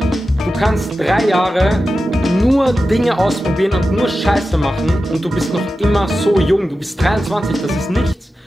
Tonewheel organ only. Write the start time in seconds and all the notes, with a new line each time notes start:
Already playing: E3 G#3 A#3 D#4
0.65 E3 G#3 A#3 D#4
1.08 E3 G#3 A#3 E4
1.61 E3 G#3 A#3 D#4
2.76 E3 G#3 A#3 D#4
3.19 E3 G#3 A#3 D#4
3.72 E3 G#3 A#3 D#4
4.88 E3 G#3 A#3 D#4
5.31 E3 G#3 A#3 D#4
5.83 E3 G#3 A#3 D#4
7.00 E3 G#3 A#3 D#4
7.42 E3 G#3 A#3 D#4
7.95 E3 G#3 A#3 D#4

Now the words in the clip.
du kannst drei Jahre nur Dinge ausprobieren und nur Scheiße machen und du bist noch immer so jung. Du bist 23, das ist nichts.